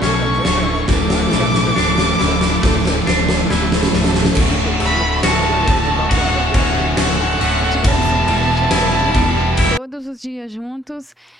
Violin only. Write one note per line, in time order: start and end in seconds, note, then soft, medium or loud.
0.02 0.90 C#6 loud
0.88 3.50 D6 loud
4.84 5.23 B5 loud
5.28 6.09 A5 loud
6.13 6.53 F#5 loud
6.56 6.96 F#5 medium
6.98 7.88 F#5 loud
7.87 9.58 A5 loud
9.56 9.77 G5 loud